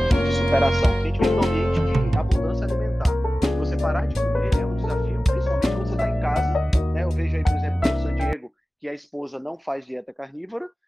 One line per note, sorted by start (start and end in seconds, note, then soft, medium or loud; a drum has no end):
0.09 0.81 F1 loud
0.09 1.21 A#3 medium
0.09 1.21 C#4 medium
0.09 1.06 C#4 medium
0.09 1.20 F4 medium
0.09 1.06 F4 medium
0.09 1.06 A#4 loud
0.09 1.22 A#4 medium
0.09 kick loud
0.09 ride medium
0.13 1.23 C#5 medium
0.48 ride soft
0.84 1.19 F#1 medium
0.84 kick loud
0.84 ride medium
1.19 1.91 F1 loud
1.19 2.31 A3 medium
1.19 2.31 C4 medium
1.19 2.32 F4 medium
1.19 2.32 A4 medium
1.19 snare medium
1.23 2.29 C4 medium
1.23 2.29 F4 medium
1.23 2.01 A4 medium
1.23 2.33 C5 medium
1.41 snare medium
1.76 mid tom medium
1.95 2.29 A1 medium
1.95 mid tom medium
2.13 floor tom medium
2.31 3.01 A#1 medium
2.31 2.81 F3 soft
2.31 2.81 A#3 soft
2.31 2.81 C#4 medium
2.31 2.71 C#5 medium
2.31 kick medium
2.31 closed hi-hat medium
2.69 3.07 C5 medium
2.69 closed hi-hat soft
3.05 3.40 C2 medium
3.05 3.25 A#4 medium
3.05 kick medium
3.05 closed hi-hat medium
3.24 3.43 A4 medium
3.41 4.12 C#2 medium
3.41 3.91 F3 soft
3.41 3.91 B3 soft
3.41 3.91 D4 medium
3.41 3.81 G#4 medium
3.41 snare medium
3.41 closed hi-hat medium
3.79 4.14 D5 medium
3.79 closed hi-hat soft
4.15 4.49 A1 medium
4.15 4.35 C#5 medium
4.15 closed hi-hat soft
4.35 4.52 B4 medium
4.51 5.22 A#1 medium
4.51 5.01 F#3 soft
4.51 5.01 A#3 soft
4.51 5.01 C#4 medium
4.51 4.83 A#4 medium
4.51 kick medium
4.51 closed hi-hat medium
4.84 4.90 A4 medium
4.90 5.28 A#4 medium
4.90 closed hi-hat soft
5.26 5.60 C2 medium
5.26 5.44 C5 medium
5.26 kick medium
5.26 closed hi-hat medium
5.46 5.64 C#5 medium
5.62 6.32 A#1 medium
5.62 6.69 F#3 soft
5.62 6.69 G#3 medium
5.62 6.70 D4 medium
5.62 5.98 D5 medium
5.62 snare medium
5.62 closed hi-hat medium
5.99 6.37 E5 medium
5.99 closed hi-hat soft
6.36 6.70 D2 medium
6.36 6.53 F#5 medium
6.36 closed hi-hat medium
6.55 6.89 D#5 medium
6.73 7.43 D#2 loud
6.73 7.80 A#3 soft
6.73 7.80 D#4 medium
6.73 7.79 F#4 soft
6.73 kick medium
6.73 closed hi-hat medium
7.11 closed hi-hat soft
7.45 7.80 F2 medium
7.45 7.84 F#5 medium
7.45 kick medium
7.45 closed hi-hat medium
7.82 8.33 C2 loud
7.82 8.33 E3 medium
7.82 8.33 A#3 soft
7.82 8.33 D4 medium
7.82 8.17 E5 loud
7.82 snare medium
7.82 closed hi-hat medium
8.19 8.33 G5 medium
8.19 closed hi-hat soft